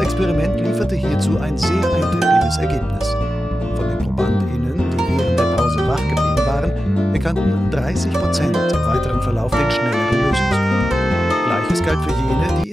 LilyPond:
<<
  \new Staff \with { instrumentName = "Cuban tres" } { \time 4/4 \key bes \major \tempo 4 = 152 d''2. r4 | a'8 c''8 ees''8 g''8 f''4. d''8~ | d''2 r2 | r8 bes'8 c''8 d''8 ees''8 g'8 bes'8 ees''8 |
d''8 r2. r8 | r8 d''4 c''8 ees''4. r8 | d'4 a'8 g'4 ees''4 c''8~ | c''8 ees'4 bes'8 g'8 bes'4 f'8 | }
  \new Staff \with { instrumentName = "Muted trumpet" } { \time 4/4 \key bes \major r1 | r1 | r1 | r1 |
r1 | r1 | bes'4 d''4 c''8 bes'4 a'8~ | a'2~ a'8 r4. | }
  \new Staff \with { instrumentName = "Steel-string acoustic guitar" } { \time 4/4 \key bes \major <d a d' f'>4 <d a d' f'>8 <a d' f'>8 r8 <ees bes c' g'>8 <ees bes c' g'>4 | <c ees a c' f'>4 <ees a c' f'>8 <ees a c' f'>8 r8 <g c' g'>8 <ees g c' g'>4 | <d a d' f'>4 <d a d' f'>8 <a d' f'>8 r8 <ees bes c' g'>8 <ees bes c' g'>4 | <c ees a c' f'>4 <ees a c' f'>8 <ees a c' f'>8 r8 <g c' g'>8 <ees g c' g'>4 |
<d a d' f'>4 <d a d' f'>8 <a d' f'>8 r8 <ees bes c' g'>8 <ees bes c' g'>4 | <c ees a c' f'>4 <ees a c' f'>8 <ees a c' f'>8 r8 <g c' g'>8 <ees g c' g'>4 | <d d' f'>4 <d a d' f'>8 <a d' f'>8 r8 <bes c' g'>8 <c ees bes c' g'>4 | <c ees a c' f'>4 <c ees a c' f'>8 <a c' f'>8 r8 <g c' g'>8 <ees g c' g'>4 | }
  \new Staff \with { instrumentName = "Fretless electric bass" } { \clef bass \time 4/4 \key bes \major bes,,8. bes,,8 bes,8. c,8. g,8 c,8. | f,8. f,8 f8. ees,8. bes,,16 g,,8 a,,8 | bes,,8. bes,,8 bes,,8. c,8. g,8 ees,8. | f,8. f,8 f,8. ees,8. bes,,8 ees,8. |
bes,,8. bes,,8 g,8. c,8. g,8 c,8. | f,8. f,8 f8. ees,8 f,,8 g,,8 a,,8 | bes,,8 r4 bes,16 bes,,16 c,8 g,8. c,16 c,8 | f,8 r4 f16 f,16 ees,8 bes,,8. ees,16 ees,8 | }
>>